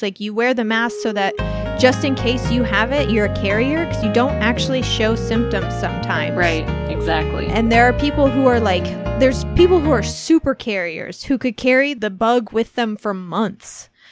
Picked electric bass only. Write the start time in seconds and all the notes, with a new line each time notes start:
1.39 G#1
1.79 G#2
1.92 G#2
2.19 G#1
2.45 C2
2.71 A#1
2.98 C2
3.25 F#1
3.51 G#1
3.91 G#1
4.04 G#2
4.29 D#2
4.82 G#1
5.08 A#1
5.35 C2
5.61 A#1
6.02 A#2
6.14 A#2
6.41 A#1
6.67 D2
6.95 A#1
7.21 D2
7.47 G#1
7.73 A#1
8.13 A#1
8.26 A#2
8.53 F2
9.06 A#1
9.32 D2
9.58 D#2
9.85 D#2